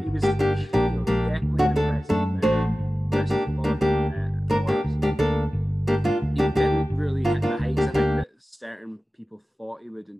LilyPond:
<<
  \new Staff \with { instrumentName = "Nylon-string guitar" } { \time 4/4 \key d \phrygian \tempo 4 = 175 << { r1 | r2. c''4 | \key g \minor r1 | r1 |
r1 | r1 | } \\ { r8 <bes d' g'>8 <bes d' g'>8 r8 <bes d' g'>8 r8 <bes d' g'>8 r8 | r8 <a d' fis'>8 <a d' a'>8 r8 <a d' a'>8 r8 <a d' fis'>8 r8 | r4 <bes d' g'>8 <bes d' g'>8 r8 <bes d' g'>8 <bes d' g'>8 r8 | r4 <bes d' bes'>8 <bes d' g'>8 r8 <bes d' g'>8 <bes d' a'>8 r8 |
r4 <bes d' g'>8 <bes d' f'>8 r8 <bes d' g'>8 <bes d' g'>8 r8 | r4 <bes d' f'>8 <bes d' f'>8 r8 <bes d' g'>8 <bes d' g'>8 r8 | } >> }
  \new Staff \with { instrumentName = "Fingered electric bass" } { \clef bass \time 4/4 \key d \phrygian g,,2 bes,,4 bes,,4 | d,2 fis,4 a,,4 | \key g \minor g,,2 d,4 d,4 | g,,2 d,4 d,4 |
g,,2 d,4 d,4 | g,,2 d,4 d,4 | }
>>